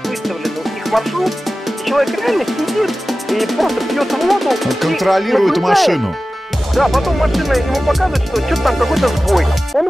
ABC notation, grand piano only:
X:1
M:4/4
L:1/8
Q:"Swing 16ths" 1/4=148
K:Dm
V:1 name="Grand piano"
[A,A]3 [G,G] [A,A]3 [G,G] | [A,A]3 [G,G] [A,A]3 [G,G] | [A,A]2 [A,A]2 [A,A]2 [A,A]2 | [A,A] [A,A] [A,A] [A,A] [A,A] [A,A] [A,A] [A,A] |
z8 | z8 |]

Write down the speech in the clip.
выставлен их маршрут, и человек реально сидит и просто пьет воду. Он контролирует машину. Да, потом машина ему показывает, что что-то там какой-то сбой. Он